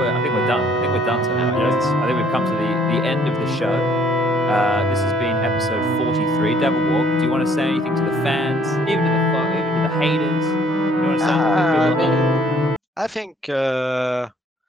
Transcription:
Already playing: F#4 B4
0.00 B2
0.24 A2
0.49 F#2 D#5
0.76 G2
1.01 A2
1.26 B2
1.52 C3 E4 C5
1.77 D3
2.03 E3
2.29 F#3
2.54 E3
3.06 D3 A4
3.32 C3
3.58 B2 E4 B4
4.64 G2
5.18 A2
5.71 B2 D#4
5.98 D#3
6.24 E3
6.51 F#3
6.77 D#3
7.02 E3
7.30 F#3
7.55 G3
7.82 E3 E4 G4
8.08 B2
8.34 C3
8.59 D3
8.86 E3 A4
9.38 F#3
9.64 E3
9.90 D#3 D#4 B4
10.16 E3
10.41 F#3
10.66 G3
10.92 F#3 B4
11.17 E3
11.43 D#3
11.68 B2
11.94 C3 E4 A4
12.46 D3
12.72 E3

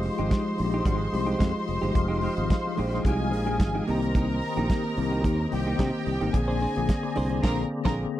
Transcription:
Already playing: F3 G#3 D#4 F4 G4 C5 D#5 C6
0.03 muted clean electric guitar stroke, open hi-hat
0.17 G#1 F3 G#3 D#4 G4, closed hi-hat
0.30 G#3 D#4 G4, kick, snare, closed hi-hat
0.45 muted clean electric guitar stroke
0.56 A#1 F3 G#3 D#4 F4, muted clean electric guitar stroke, open hi-hat
0.65 G4
0.72 G#3 D#4 G4, closed hi-hat
0.85 G#1 G#3 D#4 G4, kick, closed hi-hat
1.00 muted clean electric guitar stroke
1.11 C2 F3 G#3 D#4 G4, muted clean electric guitar stroke, open hi-hat
1.26 G#3 D#4 G4, closed hi-hat
1.39 F2 G#3 D#4 G4, kick, snare, closed hi-hat
1.54 muted clean electric guitar stroke
1.67 F1, muted clean electric guitar stroke, open hi-hat
1.81 G1 F3 G#3 D#4 G4, closed hi-hat
1.93 F1 F3 G#3 D#4 G4 F5, kick, closed hi-hat
2.08 G#3 D#4 G4
2.21 G#3 D#4 G4, open hi-hat
2.35 G#1 F3 G#3 D#4 G4, muted clean electric guitar stroke, closed hi-hat
2.50 muted clean electric guitar stroke, kick, snare, closed hi-hat
2.66 muted clean electric guitar stroke
2.75 A#1 F3 G#3 D#4 G4, open hi-hat
2.91 G#3 D#4 G4, snare, closed hi-hat
3.05 C2 G#3 D#4 G4 G#4 G#5, kick, closed hi-hat
3.20 muted clean electric guitar stroke
3.31 A#1 F3 G#3 D#4 G#4, muted clean electric guitar stroke, open hi-hat
3.47 G#3 D#4 G4, closed hi-hat
3.59 G#1, muted clean electric guitar stroke, kick, snare, closed hi-hat
3.75 G#3 D#4 G4
3.86 C2 D#3 A#3 C4 D#4 G4 A#4 C5 A#5, open hi-hat
4.02 muted clean electric guitar stroke, closed hi-hat
4.15 A#3 D#4 G4, kick, closed hi-hat
4.31 muted clean electric guitar stroke
4.41 muted clean electric guitar stroke, open hi-hat
4.55 A#1 D#3 A#3 C4 D#4 G4, closed hi-hat
4.59 A#3
4.70 A#3 D#4 G4, kick, snare, closed hi-hat
4.85 muted clean electric guitar stroke
4.97 C2 D#3 A#3 C4 G4, muted clean electric guitar stroke, open hi-hat
5.10 A#3 D#4 G4, closed hi-hat
5.24 D#2 A#3 D#4 G4, kick, closed hi-hat
5.40 muted clean electric guitar stroke
5.51 C2 D#3 A#3 C4 G4 G5, muted clean electric guitar stroke, open hi-hat
5.66 A#3 D#4 G4, closed hi-hat
5.79 C3 A#3 D#4 G4, kick, snare, closed hi-hat
5.92 muted clean electric guitar stroke
6.06 C2, muted clean electric guitar stroke, open hi-hat
6.21 G#1 D#3 A#3 C4 D#4 G4, closed hi-hat
6.33 A#1 D3 A#3 C4 G#4 D5 G#5, muted clean electric guitar stroke, kick, closed hi-hat
6.48 D4 G#4 C5
6.60 D4 G#4 C5, open hi-hat
6.75 A#1 D3 A#3 C4 G#4, muted clean electric guitar stroke, closed hi-hat
6.89 muted clean electric guitar stroke, kick, snare, closed hi-hat
7.03 muted clean electric guitar stroke
7.15 C2 D3 A#3 C4 D4 G#4 C5, open hi-hat
7.30 D4 G#4 C5, closed hi-hat
7.42 A#1 D3 A#3 C4 D4 G#4 A#4 C5 A#5, kick, snare, crash
7.84 A#1 D3 A#3 C4 D4 G#4 A#4 C5 A#5, kick, snare

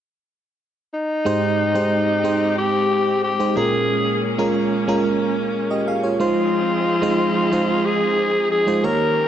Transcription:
0.94 D#4
1.25 G#2 G#3 C4 D#4 G4 C5
1.74 G#3 D#4 G4 C5
2.24 G#3 D#4 G4 C5
2.58 G4
3.23 G4
3.39 G#3 D#4 G4 C5
3.56 A#2 G#3 A#3 C#4 F4 G#4 A#4
4.38 G#3 C#4 F4 A#4
4.87 G#3 C#4 F4 A#4
5.70 G4 D#5
5.87 G#4 F5
6.03 F4 C#5
6.19 F3 G#3 C4 D#4 F4 G#4 C5
7.02 G#3 D#4 F4 C5
7.52 G#3 D#4 F4 C5
7.85 G#4
8.51 G#4
8.66 G#3 D#4 F4 C5
8.83 D#3 A#3 C#4 D#4 G4 A#4 C#5

